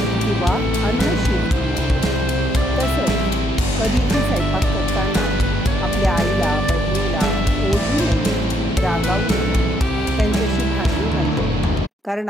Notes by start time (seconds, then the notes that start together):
Already playing: A1 A2 E3 A3 C4 E4 G4
0.00 A3 C4 E4
0.21 C4 E4, ride
0.26 A3
0.47 A1 A2 E3 A3 A4, kick, ride
0.51 C4 E4
0.74 A2 E3 A3 C4 E4, ride
0.99 A1 A2 E3 A3 B4, snare, ride
1.04 C4 E4
1.25 C4 E4, kick, ride
1.30 A3
1.51 C2 C3 G3 C4 C5, kick, ride
1.56 C4 E4
1.77 C2 C4 E4, ride
1.82 G3
1.90 kick
2.02 C2 C3 G3 C4 E4, snare, ride
2.29 C4 E4, ride
2.34 G3
2.55 C2 C3 G3 D5, kick, ride
2.59 C4 E4
2.80 C3 C4 E4 E5, ride
2.86 G3
3.07 A1 C3 G3 C4 E4, snare, ride
3.32 C4 E4, ride
3.37 G3
3.58 G1 G2 D3 G3 B3, kick, crash
3.62 D4
3.84 G1 G3 B3 D4, ride
3.97 kick
4.10 G1 G2 D3 G3 B3, snare, ride
4.14 D4 D5
4.36 G3 B3 D4 E5, ride
4.62 G1 G2 D3 G3 B3 D4 D5, kick, ride
4.88 G2 D3 G3 B3 D4, ride
4.93 G3
5.14 G1 G2 D3 G3 B3 B4, snare, ride
5.19 D4
5.40 B3 D4 B4, kick, ride
5.45 G3
5.65 G1 G2 D3 G3 B3 D4 D5, kick, ride
5.91 G1 B3 D4, ride
5.95 G3
6.05 kick
6.17 G1 G2 D3 G3 B3 D4, snare, ride
6.43 B3 D4, ride
6.47 G3
6.68 G1 G2 D3 G3 B3, kick, ride
6.73 D4
6.94 G2 D3 G3 B3 D4, ride
7.19 G1 G2 D3 G3 B3 E5, snare, ride
7.23 D3 D4
7.47 G3 B3 D4, kick, ride
7.71 A1 A2 E3 A3 C4 E4 D5, kick, crash
7.97 A1 A3 C4 E4 C5, ride
8.01 E4
8.12 kick
8.23 A1 A2 E3 A3 C4 E4, snare, ride
8.50 C4 E4, ride
8.55 A3
8.76 A1 A2 E3 A3 A4, kick, ride
8.81 C4 E4
9.03 A2 E3 A3 C4 E4 B4, ride
9.07 A3
9.27 B1 A2 E3 A3 C4 A4, snare, ride
9.32 E4
9.54 C4 E4, kick, ride
9.59 A3
9.80 C2 C3 G3 C4 E4 G4, kick, ride
10.06 C2 G3 C4 E4, ride
10.20 kick
10.33 C2 C3 G3 C4 E4, snare, ride
10.59 G3 C4 E4, ride
10.85 D2 D3 F#3 A3 D4, kick, snare
11.11 F#3 A3 D4, high tom
11.25 high tom
11.37 F#1 D3 F#3 A3 D4, mid tom
11.63 A3 D4, floor tom
11.68 F#3
11.77 floor tom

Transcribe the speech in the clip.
किंवा अन्न शिजवू नये. तसंच कधीही स्वयंपाक करताना आपल्या आईला बहिणीला ओरडू नये रागावू नये त्यांच्याशी भांडू नये. कारण